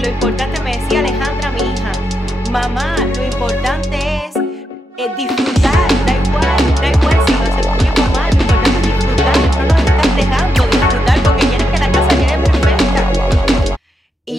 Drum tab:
CC |----------------|----------------|----------------|----------------|
HH |x-x-x-x-x-x-x-x-|x-x-x-x-x-x-x-x-|x-x-x-x-x-x-x-x-|----------------|
SD |----------------|----------------|----------------|-------------ooo|
BD |----------------|----------------|----------------|----------------|

CC |x---------------|----------------|----------------|----------------|
HH |x-x-x-x-x-x-x-x-|x-x-x-o-x-x-x-x-|x-x-x-x-x-x-x-x-|x-x-x-o-x-x-x-x-|
SD |-o--o-o-----oo--|-o--o-----o-o---|-o--o-o-----oo--|-o--o-----o-o---|
BD |o-o----------o--|o-o-------o--o--|o-o----------o--|o-o-------o--o--|

CC |----------------|----------------|
HH |x-x-x-x-x-x-x-x-|x-x-x-o-x-x-x-x-|
SD |-o--o-o-----oo--|-o--o-----o-o---|
BD |o-o----------o--|o-o-------o--o--|